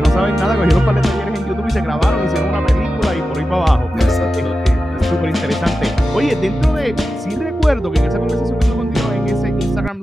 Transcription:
<<
  \new Staff \with { instrumentName = "Tonewheel organ" } { \time 6/8 \key bes \major \tempo 4. = 61 <f'' g'' d'''>2. | <ges'' bes'' ees'''>2. | <f'' a'' ees'''>2. | r4. d'8 f'8 a'16 g'16 |
bes'4 r4 aes'16 aes'16 f'8 | }
  \new Staff \with { instrumentName = "Tonewheel organ" } { \time 6/8 \key bes \major bes2. | c''2.~ | c''2. | <d c' a'>4. r4. |
<f bes a'>4. <d aes c'>4. | }
  \new Staff \with { instrumentName = "Grand piano" } { \time 6/8 \key bes \major << { r2. | r2. | r2 <d'' f''>16 <f'' a''>16 <ees'' g''>16 <d'' f''>16~ | <d'' f''>16 r2 r8. |
r2. | } \\ { <bes f' g' d''>4 r8 <bes f' g' a''>4 r8 | <c' ges' bes' d'' ees''>4 r8 <c' ges' bes' c''>4 r8 | <c' f' a' d'' ees''>4 r8 <c' f' a' c''>4 r8 | <bes f' a' d''>4 r8 <bes f' a' ees'' f''>4 r8 |
<bes f' g' d''>4 r8 <bes f' aes' des'' d''>4 r8 | } >> }
  \new Staff \with { instrumentName = "Grand piano" } { \clef bass \time 6/8 \key bes \major d4. r4. | ees'4. r4. | r2. | bes,4. r4. |
bes,4. bes,4. | }
  \new Staff \with { instrumentName = "Saxophone section" } { \time 6/8 \key bes \major <f' g' bes'>2 r4 | r2. | r2. | r2. |
r2. | }
  \new Staff \with { instrumentName = "Clean electric guitar" } { \time 6/8 \key bes \major r2. | <bes ges'>16 <d' bes'>16 <ges' d''>16 <ees' c''>8 <d' bes'>4. r16 | r2. | r2. |
r2. | }
  \new Staff \with { instrumentName = "Upright bass" } { \clef bass \time 6/8 \key bes \major d,4 c,8 d,4 d,8 | ees,4 d,8 ees,4 e,8 | f,4 ees,8 f,4 a,,8 | bes,,4 d,8 f,4. |
bes,,4 d,8 bes,,4. | }
  \new DrumStaff \with { instrumentName = "Drums" } \drummode { \time 6/8 <hh bd>8 hh8 <hh bd sn>8 <hh sn>8 hh8 hh8 | <hh bd>8 hh8 <hh bd>8 <hh sn>8 hh8 <hh bd>8 | <hh bd>8 hh8 <hh bd>8 sn8 sn16 sn16 sn16 sn16 | <cymc bd>8 hh8 <hh bd>8 <hh sn>8 hh8 <hh bd>8 |
<hh bd>8 hh8 <hh bd sn>8 <hh sn>8 hh8 hh8 | }
>>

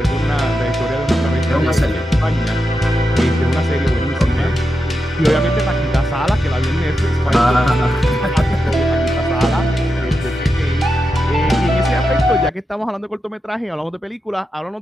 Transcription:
<<
  \new Staff \with { instrumentName = "Clean electric guitar" } { \time 12/8 \key e \minor \tempo 4. = 58 g'8 e'2 r2. r8 | r4. d''2. b'8 a'8 b'8 | g'8 e'2 r4 a''8 b''16 a''16 g''16 e''16 g''16 e''16 fis''8 | }
  \new Staff \with { instrumentName = "Tonewheel organ" } { \time 12/8 \key e \minor <c' e' g' b'>1. | <d' fis' g' b'>1. | <d' g' b' fis''>1. | }
  \new Staff \with { instrumentName = "Fingered electric bass" } { \clef bass \time 12/8 \key e \minor a,,4. e,4. a,,4 a,,8 e,4. | e,,4. b,,4. e,,4 e,,8 b,,4. | e,,4. b,,4. e,,4 e,,8 b,,4. | }
  \new DrumStaff \with { instrumentName = "Drums" } \drummode { \time 12/8 <bd cymr>8 cymr8 cymr8 <cymr sn>8 cymr8 <bd cymr>8 <bd cymr>8 cymr8 cymr8 <cymr sn>8 cymr8 <bd cymr>8 | <bd cymr>8 cymr8 cymr8 <cymr sn>8 cymr8 <bd cymr>8 <bd cymr>8 cymr8 cymr8 <cymr sn>8 cymr8 <bd cymr sn>8 | <bd cymr>8 cymr8 cymr8 <cymr sn>8 cymr8 <bd cymr>8 <bd cymr>8 cymr8 cymr8 <cymr sn>8 cymr8 <bd cymr>8 | }
>>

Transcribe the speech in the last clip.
Es de una de la historia de una travesti es una serie. España. Este, una serie buenísima. Y obviamente Paquita Salas, que la vi en Netflix, ah. de Paquita Salas, este, que mail. Eh, y en ese aspecto, ya que estamos hablando de cortometraje, hablamos de películas, háblanos